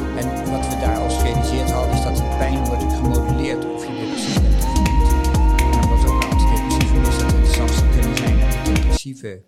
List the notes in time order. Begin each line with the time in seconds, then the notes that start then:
Already playing: C2 C3 G#3 C4 D#4
0.11 C4
0.22 F5, djembe tone, shaker
0.36 shaker
0.46 C4 D5 G5, high conga, shaker
0.60 djembe slap, djembe tone
0.71 shaker
0.85 D#4, djembe tone, high conga, djembe bass, shaker
0.95 F5, shaker
1.09 A#4
1.19 F4, djembe tone, djembe bass, shaker
1.34 high conga, low conga, shaker
1.44 D#4 F5, djembe tone, shaker
1.58 shaker
1.68 F4, high conga, shaker
1.83 djembe tone, shaker
1.92 C4 G5, low conga, shaker
2.07 C4, djembe tone, high conga
2.17 G#5, low conga, shaker
2.32 djembe slap, shaker
2.41 C4, high conga, djembe tone, shaker
2.55 djembe slap, shaker
2.65 djembe tone, shaker
2.80 D#4, high conga, djembe bass, shaker
2.90 shaker
3.04 A#4, djembe tone, low conga, shaker
3.14 F4, djembe bass, shaker
3.29 djembe tone, high conga, low conga, shaker
3.39 D#4, reverse cymbal
3.63 F4
3.88 C4, high tom
4.02 C4, high tom
4.12 mid tom
4.27 mid tom
4.37 C3 A#3 C4 D#4, kick, closed hi-hat, mid tom, impact, shaker
4.51 shaker
4.61 A#5, shaker
4.75 C2 D#4, closed hi-hat, mid tom, shaker
4.85 finger snap, kick, closed hi-hat, shaker
5.00 A#4, shaker
5.10 F4, shaker
5.24 C2, closed hi-hat, shaker
5.34 D#4 A#5, kick, closed hi-hat, shaker
5.49 shaker
5.58 C2 F4, finger snap, shaker
5.73 closed hi-hat, mid tom, shaker
5.83 C4, kick, closed hi-hat, shaker
5.98 C4, shaker
6.07 A#1 C6, shaker
6.22 finger snap, closed hi-hat, shaker
6.32 C4 A#5, kick, closed hi-hat, mid tom, shaker
6.46 shaker
6.56 shaker
6.71 C2 D#4, closed hi-hat, shaker
6.80 finger snap, kick, closed hi-hat, shaker
6.95 A#4, shaker
7.05 F4, shaker
7.19 C2, closed hi-hat, shaker
7.29 C2 D#4, kick, closed hi-hat, shaker
7.44 shaker
7.54 F4, finger snap, shaker
7.68 closed hi-hat, shaker
7.78 C4, kick, closed hi-hat, shaker
7.92 C2 C4, shaker
8.03 shaker
8.17 finger snap, closed hi-hat, shaker
8.27 C4, kick, closed hi-hat, mid tom, shaker
8.41 shaker
8.51 shaker
8.66 C2 D#4, closed hi-hat, mid tom, shaker
8.75 finger snap, kick, closed hi-hat, shaker
8.90 A#4, shaker